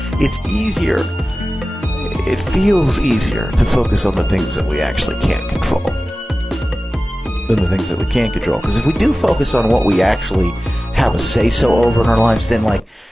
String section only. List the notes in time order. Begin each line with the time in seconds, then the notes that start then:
0.13 F3 D#4 A4
3.53 A#3 F4 C#5
6.94 F3 D#4 A4
10.34 A#3 F4 C#5